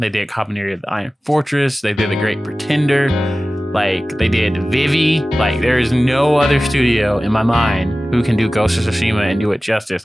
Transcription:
1.98 clean electric guitar G#2 F#3 C4 D#4, fingered electric bass G#2, tonewheel organ C4 D#4 F#4 G#4
3.08 fingered electric bass F#2, clean electric guitar G#2 F#3 C4 D#4
4.21 fingered electric bass F2
5.32 fingered electric bass D#2, clean electric guitar G#2 F#3 C4 D#4
6.41 fingered electric bass C#2, clean electric guitar C#3 G#3 B3 F4, tonewheel organ B3 C#4 F4 G#4
7.53 fingered electric bass D#2, clean electric guitar C#3 G#3 B3 F4
8.65 fingered electric bass F2

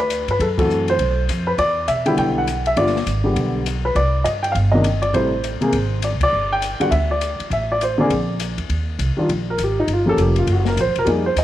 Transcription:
Already playing: upright bass D2
0.00 grand piano B4
0.10 hi-hat pedal, ride
0.28 upright bass G2, grand piano B4, ride
0.39 upright bass F#2, grand piano A4, kick, ride
0.57 grand piano E3 A3 C4 F#4 A4, kick, ride
0.70 hi-hat pedal
0.88 grand piano C5, ride
0.99 upright bass B1, kick, ride
1.29 upright bass F2, hi-hat pedal, ride
1.47 grand piano B4
1.58 upright bass E2, grand piano D5, kick, ride
1.88 upright bass B2, grand piano E5, hi-hat pedal, ride
2.06 grand piano D3 G3 B3 E4 G5, ride
2.17 upright bass B1, grand piano G5, kick, ride
2.38 grand piano F#5
2.47 hi-hat pedal, ride
2.66 grand piano E5, ride
2.76 upright bass G1, grand piano D3 G3 B3 F4 D5, kick, ride
2.87 snare
2.96 snare
3.06 upright bass G#1, hi-hat pedal, ride
3.24 grand piano D3 G3 B3 G4
3.36 upright bass B1, kick, ride
3.66 hi-hat pedal, ride
3.85 grand piano B4
3.95 upright bass C2, grand piano D5, kick, ride
4.24 upright bass G2, grand piano D#5, hi-hat pedal, ride
4.43 grand piano G5, ride
4.52 upright bass G1, grand piano F5, kick, ride
4.72 grand piano C3 D#3 A#3 D4 D#5
4.84 hi-hat pedal, ride
5.02 grand piano D5, ride
5.13 upright bass A1, grand piano C3 G3 A3 E4 C5, kick, ride
5.44 hi-hat pedal, ride
5.61 grand piano C3 G#3 A#3 G#4, muted upright bass stroke, ride
5.73 upright bass G#1, kick, ride
6.02 grand piano D5, hi-hat pedal, ride
6.12 upright bass C2
6.21 upright bass D2, grand piano D5, kick, ride
6.33 upright bass G1
6.53 grand piano G5
6.62 hi-hat pedal, ride
6.80 grand piano D3 G3 B3 F#4 F#5, muted upright bass stroke, ride
6.91 upright bass D2, grand piano E5, kick, ride
7.11 grand piano D5
7.21 hi-hat pedal, ride
7.40 muted upright bass stroke, ride
7.50 upright bass A1, grand piano E5, kick, ride
7.72 grand piano D5
7.81 grand piano C5, hi-hat pedal, ride
7.98 grand piano D3 A#3 C4 G#4 D5
8.10 upright bass A#1, kick, ride
8.40 hi-hat pedal, ride
8.58 upright bass E2, ride
8.69 upright bass D#2, kick, ride
8.99 upright bass C2, kick, hi-hat pedal, ride
9.17 grand piano D#3 G3 D4 F4
9.29 upright bass A#1, kick, ride
9.50 grand piano A#4
9.58 upright bass G#1, kick, hi-hat pedal, ride
9.64 grand piano G4
9.80 grand piano D#4
9.88 upright bass G1, kick, ride
9.93 grand piano F4
10.06 grand piano F3 A#3 C#4 G4 A4
10.17 upright bass F1, kick, hi-hat pedal, ride
10.22 grand piano G4
10.36 grand piano F4, ride
10.47 upright bass F#1, kick, ride
10.52 grand piano F#4
10.65 grand piano A#4, snare
10.77 upright bass A#1, grand piano C5, kick, hi-hat pedal, ride
10.86 upright bass F#1
10.96 upright bass E1, grand piano A#4, ride
11.04 upright bass F2, grand piano G3 A#3 D#4 G4 G#4, kick, ride
11.26 grand piano C5
11.36 upright bass D#2, grand piano D#5, kick, hi-hat pedal, ride

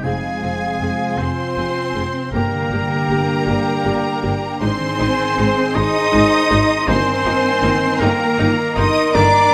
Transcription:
Already playing: harp C4 C5 C6, french horn section C4
0.03 double bass section F1, harp F2, cello section G#3, viola section C4 G#4, french horn section F4, oboe G#4, violin section G#4 G#5, flute section F5
0.22 harp C3
0.42 double bass section F1, harp C4, viola section C4 G#4
0.61 harp F4
0.80 double bass section F1, viola section C4 G#4, harp C5
1.00 harp F4
1.17 double bass section F1, cello section C4, viola section C4 G#4, oboe C5, violin section C5 C6, harp F5, flute section G#5
1.38 harp C6
1.56 double bass section F1, viola section C4 G#4, harp F5
1.75 harp C5
1.95 double bass section F1, viola section C4 G#4, harp F4
2.13 harp C4
2.31 double bass section G1, harp G2, french horn section G3 G4, cello section A#3, viola section A#3 G4, oboe A#4, violin section A#4 A#5, flute section G5
2.51 harp D3
2.70 double bass section G1, harp A#3, viola section A#3 G4
2.89 harp D4
3.08 double bass section G1, viola section A#3 G4, harp G4
3.46 double bass section G1, viola section A#3 G4, harp D5
3.84 double bass section G1, viola section A#3 G4, harp D5
4.22 double bass section G1, viola section A#3 G4, harp G4
4.41 harp D4
4.60 double bass section G#1, harp G#2, french horn section D#3 G#4, viola section G#3 D#4, cello section C4, oboe C5, violin section C5 C6, flute section G#5
4.79 harp D#3
4.98 double bass section G#1, harp G#3, viola section G#3 D#4
5.17 harp C4
5.37 double bass section G#1, viola section G#3 D#4
5.56 harp G#4
5.75 double bass section G#1, viola section G#3 D#4, cello section D#4, harp C5, oboe D#5, violin section D#5 D#6, flute section C6
6.12 double bass section G#1, viola section G#3 D#4, harp C5
6.49 double bass section G#1, viola section G#3 D#4
6.68 harp C4
6.87 double bass section G1, harp G2, french horn section D#3 A#4, viola section A#3 D#4, cello section C4, violin section C5 C6, oboe C5, flute section G#5
7.24 double bass section G1, harp A#3, viola section A#3 D#4
7.62 double bass section G1, harp D#3, viola section A#3 D#4
7.81 harp A#4
7.99 double bass section G1, cello section A#3, viola section A#3 D#4, oboe A#4, violin section A#4 A#5, flute section G5
8.38 double bass section G1, viola section A#3 D#4
8.75 double bass section G1, viola section A#3 D#4, harp A#3, cello section D#4, oboe D#5, violin section D#5 D#6, flute section C6
9.13 double bass section G1, harp G2, viola section D#3 A#3, cello section D4, violin section D5 D6, oboe D5, flute section A#5
9.33 harp A#3

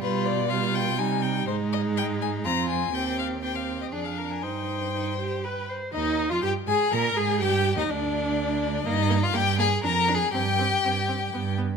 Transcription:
0.01 cello B2, viola G3, violin F4 B4
0.26 violin D5
0.49 viola G3, violin F4 F5
0.75 violin G5
0.98 cello C3, viola G3, violin D#4 G#5
1.22 violin G5
1.47 cello G#2, viola G#3, violin D#4 C5
1.73 violin D#5
1.97 violin G5
2.22 violin G#5
2.44 cello F2, viola C4, violin F4 A#5
2.69 violin G#5
2.92 cello D#2, viola C4, violin G4 G5
3.19 violin F5
3.43 viola C4, violin G4 G5
3.56 violin F5
3.82 violin D#5
3.92 cello F2, viola D4, violin G#4 D5
4.04 violin F5
4.18 violin A#4
4.31 violin G#5
4.41 cello G2, viola D#4, violin C5 G5
4.95 viola D#4
5.19 viola G4
5.44 violin B4, viola B4
5.69 viola C5
5.93 cello D#2, violin D#4 D#5, viola D#4
6.30 cello F2, viola F4, violin F4 F5
6.42 cello G2, viola G4, violin G4 G5
6.67 cello G#2, viola G#4, violin G#4 G#5
6.91 cello A#2, viola A#4, violin A#4 A#5
7.15 cello G#2, viola G#4, violin G#4 G#5
7.40 cello G2, viola G4, violin G4 G5
7.77 cello D#2, viola D#4, violin D#4 D#5
7.89 cello D2, viola D4, violin D4 D5
8.85 cello G2, viola A#3, violin D#4 D#5
9.10 viola A#3
9.23 violin F4 F5
9.34 cello G2, viola A#3, violin G4 G5
9.58 viola A#3, violin G#4 G#5
9.83 cello F2, viola D4, violin A#4 A#5
10.08 viola D4
10.15 violin G#4 G#5
10.32 cello G2, viola C4, violin G4 G5
10.59 viola C4
10.83 cello G2, viola C4
11.08 viola C4
11.34 cello G2, viola B3
11.58 viola B3

